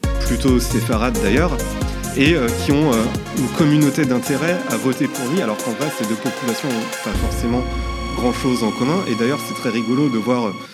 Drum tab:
HH |xxoxx-oxxxoxx-ox|xxoxx-oxxxo-x-ox|xxoxx-oxxxoxx-ox|xxoxx-oxxxo-x-o-|
SH |xxxxxxxxxxxxxxxx|xxxxxxxxxxxxxxxx|xxxxxxxxxxxxxxxx|xxxxxxxxxxxxxxxx|
SD |----------------|----------------|----------------|----------------|
FT |----------------|----------------|----------------|----------------|
BD |o---o---o---o---|o---o---o---o---|o---o---o---o---|o-o-o-o-oooooooo|

HH |o---------------|----------------|
SH |----------------|----------------|
SD |o---------------|----------------|
FT |o---------------|----------------|
BD |----------------|----------------|